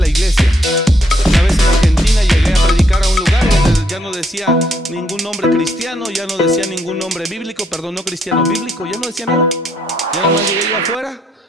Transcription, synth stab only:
0.63 0.79 E3 medium
0.63 0.79 B3 medium
0.63 0.79 E4 medium
0.63 0.79 B4 medium
1.59 1.75 E3 medium
1.59 1.75 B3 medium
1.59 1.75 E4 medium
1.59 1.75 B4 medium
2.55 2.66 E3 medium
2.55 2.66 B3 medium
2.55 2.66 E4 medium
2.55 2.66 B4 loud
3.41 3.49 E3 medium
3.41 3.49 B3 medium
3.41 3.49 E4 medium
3.41 3.49 B4 loud
3.51 3.62 E3 medium
3.51 3.62 B3 medium
3.51 3.62 E4 medium
3.51 3.62 B4 medium
4.47 4.63 E3 medium
4.47 4.63 B3 medium
4.47 4.63 E4 medium
4.47 4.63 B4 medium
5.43 5.59 E3 medium
5.43 5.59 B3 medium
5.43 5.59 E4 medium
5.43 5.59 B4 medium
6.39 6.50 E3 medium
6.39 6.50 B3 medium
6.39 6.50 E4 medium
6.39 6.50 B4 loud
8.31 8.47 E3 medium
8.31 8.47 B3 medium
8.31 8.47 E4 medium
8.31 8.47 B4 medium
9.27 9.43 E3 medium
9.27 9.43 B3 medium
9.27 9.43 E4 medium
9.27 9.43 B4 medium
10.23 10.34 E3 medium
10.23 10.34 B3 medium
10.23 10.34 E4 medium
10.23 10.34 B4 loud

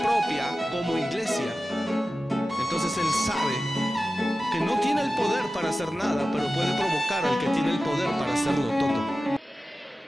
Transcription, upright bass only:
0.03 0.38 E2 medium
0.61 0.87 B1 medium
1.05 1.31 E2 loud
1.49 1.83 F#2 medium
2.07 2.33 C#2 medium
2.50 2.76 F#2 medium
2.92 3.27 F#2 medium
3.50 3.76 C#2 loud
3.95 4.20 F#2 loud
4.38 4.72 E2 loud
4.95 5.21 B1 loud
5.39 5.65 E2 medium
5.82 6.16 F#2 loud
6.38 6.64 C#2 loud
7.25 7.59 F#2 loud
7.82 8.08 C#2 loud
8.25 8.51 F#2 medium
8.69 9.03 F#2 loud
9.26 9.37 C#2 loud

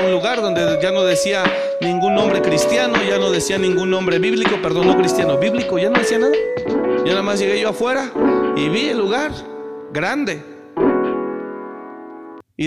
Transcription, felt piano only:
0.00 1.76 E3 medium
0.00 1.77 G#3 medium
0.00 1.79 B3 medium
0.00 1.80 C#4 medium
0.00 1.82 F#4 medium
2.16 4.76 D3 medium
2.16 4.78 A3 medium
2.22 4.81 C#3 medium
2.22 4.79 B3 medium
2.28 4.83 F#4 medium
4.79 6.65 E3 medium
4.79 6.66 F#3 medium
4.86 6.68 B3 medium
4.86 6.70 C#4 medium
4.92 6.71 F#4 medium
6.65 8.14 D3 medium
6.65 8.16 A3 medium
6.71 8.18 B3 soft
6.71 8.19 C#4 medium
6.78 6.82 E4 soft
6.84 8.24 F#4 medium
8.15 10.76 D3 medium
8.15 10.78 A3 medium
8.21 10.79 B3 medium
8.21 10.81 C#4 medium
8.27 10.82 F#4 medium
10.77 12.40 E3 medium
10.77 12.40 G#3 medium
10.83 12.40 B3 medium
10.83 12.40 C#4 medium
10.89 12.40 F#4 medium

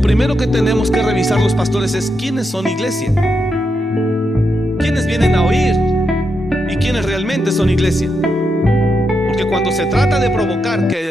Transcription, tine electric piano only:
0.04 0.43 B2 medium
0.04 0.44 B3 medium
0.09 0.45 D4 medium
0.09 0.46 A4 medium
0.48 1.34 B2 medium
0.48 1.35 B3 medium
0.52 1.36 D4 medium
0.52 0.60 G4 medium
0.61 1.41 A4 loud
1.33 2.78 A2 medium
1.33 2.79 A3 medium
1.38 2.80 C4 medium
1.38 2.82 G4 medium
3.90 5.02 A2 medium
3.90 5.03 A3 medium
3.95 5.04 C4 medium
3.95 5.05 A4 medium
5.18 6.64 E3 medium
5.18 6.65 D4 medium
5.23 6.67 G3 medium
5.23 6.66 F#4 medium
7.33 8.08 E3 medium
7.33 8.09 D4 medium
7.37 8.10 F#4 medium
7.37 8.12 G4 medium
8.19 8.57 E3 medium
8.19 8.58 D4 medium
8.23 8.59 F#4 medium
8.23 8.60 A4 medium
8.62 10.07 A2 medium
8.62 10.08 G3 medium
8.66 8.73 B3 medium
8.66 10.10 B4 medium
8.72 10.12 C4 medium
10.76 10.94 A2 medium
10.76 10.94 G3 medium
10.80 10.87 B3 medium
10.80 10.94 D5 medium
10.87 10.94 C4 medium

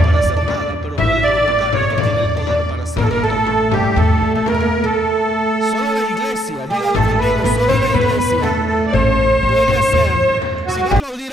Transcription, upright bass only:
0.00 0.21 E2 medium
0.24 0.90 E2 medium
0.98 1.87 A1 medium
1.97 2.20 E2 medium
2.22 2.89 E2 medium
2.96 3.86 A1 medium
3.96 4.19 E2 medium
4.21 4.88 E2 medium
6.95 7.39 A1 loud
7.44 7.89 A1 medium
7.94 8.83 E2 medium
8.94 9.38 A1 medium
9.43 9.87 A1 medium
9.92 10.81 E2 medium
10.91 11.00 A1 loud

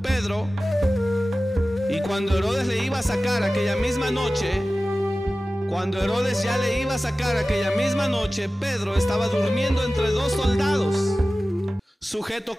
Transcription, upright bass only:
0.08 0.75 G2 loud
0.82 1.48 G2 loud
1.57 1.79 G2 loud
2.31 2.97 G2 medium
3.05 3.71 G2 loud
3.79 4.45 D2 medium
4.53 5.19 G2 medium
5.26 5.92 G2 medium
6.01 6.67 G2 medium
6.75 7.40 D2 loud
7.49 8.15 G2 medium
8.23 8.89 G2 medium
8.97 9.63 G2 loud
9.71 10.36 D2 loud
10.44 11.10 G2 loud
11.19 11.79 G2 medium

